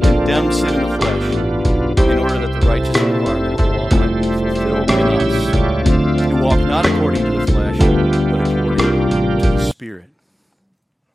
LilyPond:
<<
  \new Staff \with { instrumentName = "Tonewheel organ" } { \time 6/8 \key c \mixolydian \tempo 4. = 62 <d' f' a'>4 <d' g'>4 <b d' f'>4 | g'4 <c' e' a'>4. <a' c'' e''>8~ | <a' c'' e''>4 e''8 <g' cis'' e''>4 <f' a' d''>8~ | <f' a' d''>4 <f' a' c''>4. a'8 |
<g g'>2. | }
  \new Staff \with { instrumentName = "Tonewheel organ" } { \time 6/8 \key c \mixolydian <bes c'>4. <a b f'>8 r4 | <g c' e'>8 r2 r8 | <g a c'>4. <cis g e'>4. | <f c' e''>8 r4. <f c' e''>8 r8 |
<a b f'>4. <bes d' f'>4. | }
  \new Staff \with { instrumentName = "Tine electric piano" } { \time 6/8 \key c \mixolydian <bes d' f' a' d''>4 r8 <a b d' f' g' d''>4 r8 | <ees' e' g' c''>4 r8 <e' g' d''>4 r8 | <a c' e' f' c''>4 r8 <a cis' e' g' c'' cis''>4 r8 | <a c' d' f' c''>4 r8 <a c' d' f' bes' c''>4 r8 |
<g b d' f' a' b'>4 r8 <g c' d' f' bes'>4 r8 | }
  \new Staff \with { instrumentName = "Tine electric piano" } { \clef bass \time 6/8 \key c \mixolydian bes,4. g,4. | c4. r4. | r4. a,4. | d4. r4. |
d4. c4. | }
  \new Staff \with { instrumentName = "Fingered electric bass" } { \clef bass \time 6/8 \key c \mixolydian bes,,4. g,,8 a,,8 b,,8 | c,4. bes,8 f,,8 g,,8 | f,,4. a,,8 bes,,8 cis,8 | d,4. f,8 bes,,8 c,8 |
d,4. c,8 a,,8 bes,,8 | }
  \new DrumStaff \with { instrumentName = "Drums" } \drummode { \time 6/8 <hh bd>8 hh8 hh8 <hh ss>8 hh8 <hh bd>8 | <hh bd>8 hh8 <hh bd>8 <hh ss>8 hh8 <hh bd>8 | <hh bd>8 hh8 hh8 <hh ss>8 hh8 <hh bd>8 | <hh bd>8 hh8 <hh bd>8 <hh ss>8 hh8 <hh bd>8 |
<hh bd>8 hh8 hh8 <hh ss>8 hh8 <hh bd>8 | }
>>